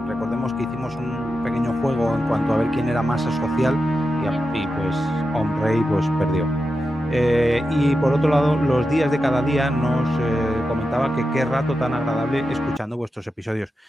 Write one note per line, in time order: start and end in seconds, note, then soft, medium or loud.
0.00 12.77 D#2 medium
0.00 12.77 D#3 medium
0.00 0.99 A#3 medium
0.00 12.77 A#3 medium
0.00 12.77 F#4 medium
0.00 12.77 D#5 medium
1.00 2.11 A#3 medium
2.09 2.90 C#4 loud
3.16 4.28 D#4 loud
4.26 5.35 C#4 medium
5.36 6.95 D#4 medium
7.56 9.14 C#4 loud
9.17 9.73 C#4 loud
9.72 10.80 A#3 medium
10.82 11.58 A#3 medium
11.88 12.77 C#4 loud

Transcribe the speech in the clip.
Recordemos que hicimos un pequeño juego en cuanto a ver quién era masa social y, pues Omrey pues perdió. Eh, y por otro lado, los días de cada día nos eh, comentaba que qué rato tan agradable escuchando vuestros episodios.